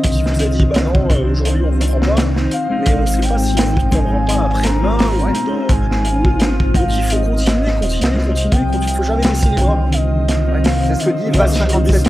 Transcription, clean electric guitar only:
0.00 1.07 D3 medium
0.00 1.06 D#3 medium
0.00 1.06 C4 medium
1.10 1.77 D#3 loud
1.10 1.77 C4 medium
1.10 1.78 D4 loud
1.80 2.31 D#3 medium
1.80 2.31 C4 medium
1.80 2.32 D4 loud
2.35 2.66 D#3 loud
2.35 2.66 C4 medium
2.35 2.66 D#4 loud
2.70 3.88 G#3 medium
2.70 3.89 C4 medium
2.70 3.89 D#4 loud
3.91 4.78 G#3 medium
3.91 4.78 C4 medium
3.91 4.79 D#4 medium
4.83 5.30 G#3 medium
4.83 5.30 C4 medium
4.83 5.31 F4 medium
5.33 6.71 G#3 medium
5.33 6.71 C4 medium
5.33 6.72 D#4 loud
6.74 7.41 G#3 medium
6.74 7.42 C4 medium
6.74 7.42 D#4 loud
8.15 8.32 G#3 medium
8.15 8.32 C4 medium
8.15 8.32 F4 loud
9.56 10.44 D3 medium
9.56 10.43 D#3 medium
9.56 10.43 C4 medium
10.47 10.95 D#3 medium
10.47 10.95 C4 medium
10.47 10.95 D#4 medium
10.97 12.08 D3 loud
10.97 12.08 D#3 medium
10.97 12.08 C4 medium

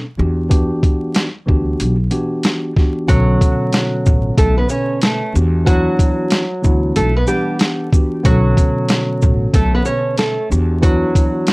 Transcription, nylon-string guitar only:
3.08 4.34 F#3 medium
3.08 4.34 F#4 loud
4.38 4.57 A3 medium
4.38 4.56 A4 medium
4.58 4.69 B3 medium
4.58 4.69 B4 medium
4.70 4.99 C#4 medium
4.70 4.99 C#5 medium
5.04 5.33 A3 medium
5.04 5.32 A4 medium
5.66 6.92 F#3 medium
5.66 6.92 F#4 loud
6.96 7.15 A3 medium
6.96 7.14 A4 medium
7.16 7.27 B3 medium
7.16 7.27 B4 medium
7.28 7.57 G3 medium
7.28 7.57 G4 medium
8.25 9.50 F#3 medium
8.25 9.50 F#4 loud
9.54 9.73 A3 medium
9.54 9.72 A4 medium
9.75 9.86 B3 medium
9.75 9.85 B4 medium
9.85 10.15 C#4 medium
9.85 10.15 C#5 medium
10.18 10.48 A3 medium
10.18 10.48 A4 medium
10.82 11.53 F#3 medium
10.82 11.53 F#4 loud

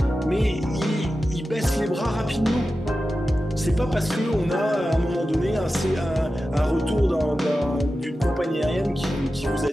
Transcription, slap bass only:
0.00 0.55 B1 medium
0.63 0.77 B1 medium
1.04 1.19 B1 medium
1.64 1.81 A#1 loud
2.05 2.27 A#1 medium
2.27 2.80 F1 medium
2.87 3.84 G#1 medium
3.92 4.06 G#1 medium
4.33 4.47 G#1 medium
4.93 5.10 A#1 loud
5.34 5.56 A#1 medium
5.56 6.09 F1 medium
6.16 7.12 B1 medium
7.20 7.35 B1 medium
7.61 7.76 B1 medium
8.21 8.39 A#1 loud
8.63 8.85 A#1 medium
8.85 9.38 F1 medium
9.45 9.68 G#1 medium

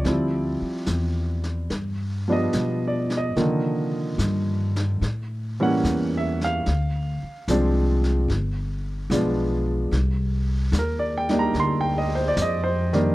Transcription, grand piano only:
0.00 0.58 D5 medium
0.05 0.56 F3 soft
0.05 0.56 G3 soft
0.05 0.56 C4 soft
0.05 0.56 E4 medium
2.28 2.51 F3 medium
2.28 2.51 G3 soft
2.28 2.52 B3 medium
2.28 2.52 D4 medium
2.32 2.81 D#5 medium
2.87 3.11 D5 medium
3.17 3.92 D#5 medium
3.37 3.88 D3 medium
3.37 3.88 D#3 medium
3.37 3.88 F3 soft
3.37 3.88 A#3 soft
5.60 5.82 E3 medium
5.60 5.82 G3 medium
5.60 5.83 A#3 medium
5.60 5.83 C#4 medium
5.60 6.11 F#5 medium
6.17 6.41 E5 medium
6.44 7.19 F5 medium
7.49 8.30 F3 medium
7.49 8.30 G#3 medium
7.49 8.30 C4 soft
7.49 8.30 D4 medium
9.11 9.61 F3 medium
9.11 9.61 G#3 medium
9.11 9.61 B3 medium
9.11 9.62 D4 medium
10.79 11.03 A#4 medium
10.99 11.27 D5 medium
11.18 11.35 G5 medium
11.29 12.32 G3 medium
11.29 12.32 A#3 medium
11.29 12.32 D4 medium
11.29 12.31 D#4 medium
11.39 11.53 A#5 medium
11.60 11.84 C6 medium
11.81 12.09 G5 medium
11.98 12.03 D#5 medium
12.15 12.30 C5 medium
12.28 12.36 D5 medium
12.42 12.66 D#5 medium
12.64 12.81 C5 medium
12.93 13.14 D#3 medium
12.93 13.14 G3 medium
12.93 13.14 A#3 medium
12.93 13.14 D4 medium

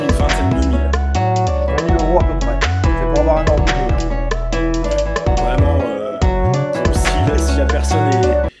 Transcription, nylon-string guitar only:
0.00 0.16 E3 medium
0.00 0.15 E4 medium
0.20 0.29 F#3 medium
0.20 0.28 F#4 medium
0.30 0.48 F#3 medium
0.30 0.47 F#4 medium
0.51 0.69 E3 medium
0.51 0.68 E4 medium
0.73 0.89 C#4 medium
0.73 0.90 C#5 medium
1.15 1.45 F#3 medium
1.15 1.45 F#4 loud
1.47 1.63 D4 medium
1.47 1.64 D5 medium
1.68 1.85 E3 medium
1.68 1.85 E4 medium
1.89 1.98 F#3 medium
1.89 1.97 F#4 medium
1.99 2.17 F#3 medium
1.99 2.16 F#4 medium
2.20 2.38 E3 medium
2.20 2.37 E4 medium
2.41 2.58 C#4 medium
2.41 2.59 C#5 medium
2.84 3.14 E3 medium
2.84 3.13 E4 loud
3.15 3.32 D4 medium
3.15 3.33 D5 medium
3.36 3.54 E3 medium
3.36 3.53 E4 medium
3.58 3.66 F#3 medium
3.58 3.66 F#4 medium
3.68 3.85 F#3 medium
3.68 3.85 F#4 medium
3.89 4.07 E3 medium
3.89 4.06 E4 medium
4.10 4.27 C#4 medium
4.10 4.28 C#5 medium
4.52 4.83 E3 medium
4.52 4.82 E4 loud
4.84 5.01 D4 medium
4.84 5.02 D5 medium
5.05 5.23 E3 medium
5.05 5.22 E4 medium
5.26 5.35 F#3 medium
5.26 5.35 F#4 medium
5.37 5.54 F#3 medium
5.37 5.54 F#4 medium
5.58 5.76 E3 medium
5.58 5.75 E4 medium
5.79 5.96 C#4 medium
5.79 5.97 C#5 medium
6.22 6.52 F#3 medium
6.22 6.51 F#4 loud
6.53 6.70 D4 medium
6.53 6.71 D5 medium
6.74 6.92 E3 medium
6.74 6.91 E4 medium
6.96 7.05 F#3 medium
6.96 7.04 F#4 medium
7.06 7.24 F#3 medium
7.06 7.23 F#4 medium
7.27 7.45 E3 medium
7.27 7.44 E4 medium
7.48 7.65 C#4 medium
7.48 7.66 C#5 medium
7.91 8.21 F#3 medium
7.91 8.20 F#4 loud
8.22 8.39 D4 medium
8.22 8.40 D5 medium
8.43 8.49 E3 medium
8.43 8.49 E4 medium

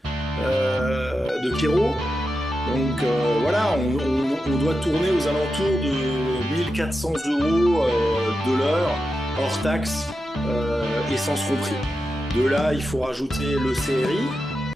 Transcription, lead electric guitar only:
1.29 1.52 F#5 medium
1.54 1.77 D5 medium
1.77 2.01 A4 medium
2.01 2.25 B4 medium
2.27 2.50 D5 medium
2.52 2.75 A4 medium
2.75 2.99 E4 medium
3.00 3.23 F#4 medium
3.25 3.48 A4 medium
3.49 3.72 E4 medium
3.99 4.22 D4 medium
4.24 4.47 E4 medium
4.47 5.90 D4 medium
7.16 7.40 F#5 medium
7.42 7.65 D5 medium
7.66 7.90 A4 medium
7.91 8.14 B4 medium
8.18 8.40 D5 medium
8.40 8.63 A4 medium
8.65 8.88 E4 medium
8.89 9.12 F#4 medium
9.13 9.37 A4 medium
9.36 9.60 E4 medium
9.88 10.11 D4 medium
10.12 10.35 E4 medium
10.36 11.79 D4 loud
13.31 13.55 E5 loud
13.57 13.80 B4 medium
13.81 14.04 E5 loud
14.05 14.29 B4 medium
14.31 14.54 E5 loud
14.55 14.73 B4 medium

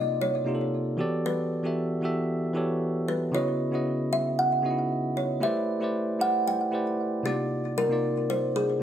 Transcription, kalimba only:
0.00 0.22 D#5 loud
0.21 1.28 C#5 loud
1.26 3.07 B4 loud
3.08 3.35 B4 medium
3.35 4.15 C#5 medium
4.13 4.39 E5 loud
4.39 4.87 F#5 medium
5.17 5.43 C#5 medium
5.43 6.23 E5 medium
6.21 6.48 F#5 loud
6.48 6.96 G5 loud
7.26 7.79 G4 loud
7.78 8.31 A#4 loud
8.30 8.42 C5 loud
8.56 8.82 G#4 loud

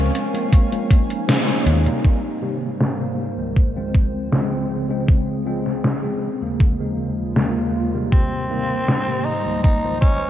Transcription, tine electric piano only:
0.00 0.20 F3 medium
0.00 0.20 G#3 medium
0.00 0.20 C4 medium
0.00 0.20 C#4 loud
0.33 0.67 F3 medium
0.33 0.67 G#3 medium
0.33 0.68 A#3 medium
0.33 0.68 C4 medium
0.71 1.24 F3 medium
0.71 1.24 G#3 medium
0.71 1.24 A#3 medium
0.71 1.24 C#4 medium
1.27 1.81 F3 medium
1.27 1.81 G#3 medium
1.27 1.81 A#3 medium
1.27 1.81 C#4 loud
1.85 2.37 G3 medium
1.85 2.38 A#3 medium
1.85 2.38 C4 medium
1.85 2.38 D#4 medium
2.41 2.67 C3 medium
2.41 2.67 D#3 medium
2.41 2.67 G3 medium
2.41 2.67 A#3 medium
2.99 3.23 C3 medium
2.99 3.24 D#3 medium
2.99 3.24 G3 medium
2.99 3.24 A#3 medium
3.37 3.71 C#2 medium
3.37 3.71 D#3 medium
3.37 3.71 F3 medium
3.37 3.71 G#3 medium
3.37 3.72 A#3 medium
3.75 4.27 C#2 medium
3.75 4.28 D#3 medium
3.75 4.28 F3 medium
3.75 4.28 G#3 medium
3.75 4.28 C4 medium
4.32 4.85 C#3 medium
4.32 4.85 F3 medium
4.32 4.85 G#3 medium
4.32 4.86 C4 medium
4.89 5.41 C#3 medium
4.89 5.42 F3 medium
4.89 5.42 G#3 medium
4.89 5.42 C4 medium
5.45 5.71 C#3 medium
5.45 5.71 F3 medium
5.45 5.71 G#3 medium
5.45 5.71 C4 medium
6.03 6.27 C#3 medium
6.03 6.28 F3 medium
6.03 6.28 G#3 medium
6.03 6.28 C4 medium
6.41 6.75 D#2 medium
6.41 6.75 C#3 medium
6.41 6.75 F3 medium
6.41 6.75 G#3 medium
6.41 6.75 A#3 medium
6.79 7.31 D#2 medium
6.79 7.31 C#3 medium
6.79 7.32 F3 medium
6.79 7.32 G#3 medium
6.79 7.32 A#3 medium
7.35 7.89 D#2 medium
7.35 7.89 C#3 medium
7.35 7.89 F3 medium
7.35 7.89 G#3 medium
7.35 7.89 A#3 medium
7.93 8.45 C3 medium
7.93 8.45 D#3 medium
7.93 8.46 G3 medium
7.93 8.46 A#3 medium
8.49 8.75 C3 medium
8.49 8.75 D#3 medium
8.49 8.75 G3 medium
8.49 8.75 A#3 medium
9.07 9.31 C3 medium
9.07 9.32 D#3 medium
9.07 9.32 G3 medium
9.07 9.32 A#3 medium
9.45 9.79 C#2 medium
9.45 9.79 D#3 medium
9.45 9.79 F3 medium
9.45 9.79 G#3 medium
9.45 9.79 A#3 medium
9.83 10.29 C#2 medium
9.83 10.29 D#3 medium
9.83 10.29 F3 medium
9.83 10.29 G#3 medium
9.83 10.29 C5 medium

